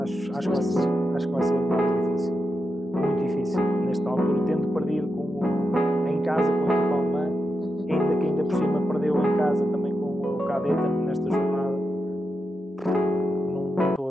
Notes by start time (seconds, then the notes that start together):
Already playing: F#3 G#3 B3 D#4 G#4
0.45 F#3 G#3 B3 D#4 F#4
0.76 F3 B3 C#4 D4 G#4
1.38 F#3 A3 B3 E4 G#4
1.69 F#3 A3 B3 E4 G4
1.79 G#4
2.94 F#3 A3 B3 E4 G4
3.03 G#4
3.55 F#3 G#3 B3 D#4 G#4
4.17 F#3 G#3 B3 D#4 F#4
5.41 F#3 G#3 B3 D#4 G#4
5.73 F3 B3 C#4 D4 G#4
6.35 F#3 A3 B3 E4 G#4
6.67 F#3 A3 B3 E4 G#4
7.91 F#3 A3 B3 E4 F#4
8.00 G#4
8.53 F#3 G#3 B3 D#4 F#4
8.62 G#4
9.14 F#3 G#3 B3 D#4 F#4
9.24 G#4
10.24 B4
10.40 C#5
10.55 D#5
10.68 E3 G#3 B3 D#4 E4
10.78 F#4
11.30 F#3 A3 C#4 E4 G#4
12.86 F#3 A3 C#4 E4 F#4
12.95 G#4
13.77 F#3 A3 C#4 E4 B4